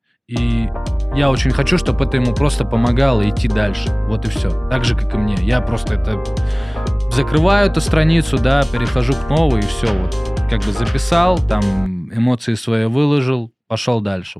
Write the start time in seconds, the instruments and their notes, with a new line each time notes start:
0.36 fm bass D#2, clav A#3 F4 G4 D5, clean electric guitar D#4 G4 D5, kick, closed hi-hat
0.50 closed hi-hat
0.62 fm bass D#1
0.74 fm bass D#1, clav A#3 D4 F4 A#4, muted clean electric guitar stroke
0.86 fm bass D#2, clean electric guitar D#4 G4 D5, kick, closed hi-hat
1.00 closed hi-hat
1.11 fm bass D#1, clav A#3 F4 G4 D5
1.25 fm bass D#1
1.37 fm bass D#2, kick, closed hi-hat
1.49 clav A#3 F4 G4 D5, clean electric guitar D#4 G4 D5, closed hi-hat
1.62 fm bass D#1
1.75 fm bass D#1
1.86 fm bass D#2, clav A#3 C4 D#4 G4, clean electric guitar D#4 G4 D5, kick, closed hi-hat
2.11 fm bass G#1, clean electric guitar G4 G#4 C5
2.25 fm bass G#1, closed hi-hat
2.36 fm bass G#2, clav A#3 C4 D#4 G5, kick, closed hi-hat
2.50 closed hi-hat
2.62 fm bass G#1
2.74 fm bass G#1, clav A#3 C4 D#4 G#4, muted clean electric guitar stroke
2.86 fm bass G#2, clean electric guitar G4 G#4 C5, kick, closed hi-hat
3.00 closed hi-hat
3.11 fm bass G#1, clav A#3 C4 D#4 F4
3.25 fm bass G#1
3.37 fm bass G#2, kick, closed hi-hat
3.50 clav A#3 C4 D#4 G5, clean electric guitar G4 G#4 C5, closed hi-hat
3.62 fm bass G#1
3.75 fm bass G#1
3.86 fm bass G#2, clav A#3 C4 D#4 G5, clean electric guitar G4 G#4 C5, kick, closed hi-hat
4.12 fm bass G#1
4.25 fm bass G#1, closed hi-hat
4.36 fm bass D#2, clav A#3 F4 G4 D5, clean electric guitar D#4 G4 D5, kick, closed hi-hat
4.50 closed hi-hat
4.62 fm bass D#1
4.74 fm bass D#1, clav A#3 D4 F4 A#4, muted clean electric guitar stroke
4.86 fm bass D#2, clean electric guitar D#4 G4 D5, kick, closed hi-hat
5.01 closed hi-hat
5.12 fm bass D#1, clav A#3 F4 G4 D5
5.26 fm bass D#1
5.37 fm bass D#2, kick, closed hi-hat
5.49 clav A#3 F4 G4 D5, clean electric guitar D#4 G4 D5, closed hi-hat
5.62 fm bass D#1
5.75 fm bass D#1
5.86 fm bass D#2, clav A#3 C4 D#4 G4, clean electric guitar D#4 G4 D5, kick, closed hi-hat
6.11 fm bass G#1, clean electric guitar G4 G#4 C5
6.25 fm bass G#1, closed hi-hat
6.37 fm bass G#2, clav A#3 C4 D#4 G5, kick, closed hi-hat
6.50 closed hi-hat
6.62 fm bass G#1
6.74 fm bass G#1, clav A#3 C4 D#4 G#4, muted clean electric guitar stroke
6.86 fm bass G#2, clean electric guitar G4 G#4 C5, kick, closed hi-hat
7.00 closed hi-hat
7.12 fm bass G#1, clav A#3 C4 D#4 F4
7.26 fm bass G#1
7.37 fm bass G#2, kick, closed hi-hat
7.49 clav A#3 C4 D#4 G5, clean electric guitar G4 G#4 C5, closed hi-hat
7.62 fm bass G#1
7.76 fm bass G#1
7.86 fm bass G#2, clav A#3 C4 D#4 G5, clean electric guitar G4 G#4 C5, kick, closed hi-hat
8.12 fm bass G#1
8.26 fm bass G#1, closed hi-hat
8.36 fm bass D#2, clav A#3 F4 G4 D5, clean electric guitar D#4 G4 D5, kick, closed hi-hat
8.51 closed hi-hat
8.62 fm bass D#1, open hi-hat
8.75 fm bass D#1, clav A#3 D4 F4 A#4, muted clean electric guitar stroke
8.86 fm bass D#2, clean electric guitar D#4 G4 D5, kick, clap, closed hi-hat
9.00 closed hi-hat
9.12 fm bass D#1, clav A#3 F4 G4 D5, open hi-hat
9.26 fm bass D#1
9.37 fm bass D#2, kick, closed hi-hat
9.50 clav A#3 F4 G4 D5, clean electric guitar D#4 G4 F5, closed hi-hat
9.62 fm bass D#1, open hi-hat
9.76 fm bass D#1
9.87 fm bass D#2, clav A#3 C4 D#4 G4, clean electric guitar D#4 G4 D5, kick, clap, closed hi-hat
10.11 fm bass G#1, clean electric guitar G4 G#4 C5, open hi-hat
10.25 fm bass G#1, closed hi-hat
10.37 fm bass G#2, clav A#3 C4 D#4 G5, kick, closed hi-hat
10.51 closed hi-hat
10.62 fm bass G#1, clap, open hi-hat
10.75 fm bass G#1, clav A#3 C4 D#4 G#4, muted clean electric guitar stroke
10.86 fm bass G#2, clean electric guitar G4 G#4 C5, kick, clap, closed hi-hat
11.01 closed hi-hat
11.12 fm bass G#1, clav A#3 C4 D#4 F4, open hi-hat
11.26 fm bass G#1
11.37 fm bass G#2, kick, closed hi-hat
11.49 clav A#3 C4 D#4 G5, clean electric guitar G4 G#4 C5, closed hi-hat
11.62 fm bass G#1, open hi-hat
11.75 fm bass G#1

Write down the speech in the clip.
и я очень хочу, чтобы это ему просто помогало идти дальше. Вот и все. Так же, как и мне. Я просто это закрываю эту страницу, да, перехожу к новой, и все. Вот как бы записал, там эмоции свои выложил, пошел дальше.